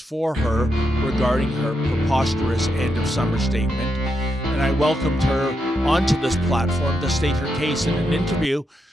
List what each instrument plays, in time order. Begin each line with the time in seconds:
0.37 picked electric bass D1, overdriven electric guitar D2
0.72 overdriven electric guitar F4
1.10 picked electric bass C2, overdriven electric guitar A3
1.48 overdriven electric guitar D3
1.85 picked electric bass F1, overdriven electric guitar A2
2.21 overdriven electric guitar A3
2.42 picked electric bass F1
2.59 overdriven electric guitar D3
2.95 overdriven electric guitar A3
3.16 picked electric bass A1
3.32 picked electric bass C2, overdriven electric guitar C3
3.70 picked electric bass C2, overdriven electric guitar C5
4.06 overdriven electric guitar G4
4.44 picked electric bass C2, overdriven electric guitar E4
4.82 overdriven electric guitar C4
5.02 picked electric bass C2
5.19 overdriven electric guitar G4
5.57 overdriven electric guitar E4
5.76 picked electric bass C2
5.94 overdriven electric guitar G4
6.32 picked electric bass F1, overdriven electric guitar F2
6.69 overdriven electric guitar F4
7.06 picked electric bass D1, overdriven electric guitar C4
7.45 overdriven electric guitar A3
7.81 picked electric bass A1, overdriven electric guitar F3
8.18 overdriven electric guitar C4
8.36 picked electric bass A1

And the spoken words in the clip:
for her regarding her preposterous end of summer statement, and I welcomed her onto this platform to state her case in an interview.